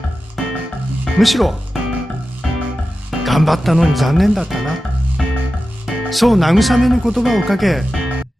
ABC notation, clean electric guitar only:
X:1
M:4/4
L:1/8
Q:1/4=175
K:Am
V:1 name="Clean electric guitar"
z2 [CEA] z3 [CEA] z | z2 [B,DG] z3 [B,DG] z | z2 [B,DG] z3 [B,DG] z | z2 [CEA] z3 [CEA] z |
z2 [CEA] z3 [CEc] z | z2 [CEA] z3 [CEA] z |]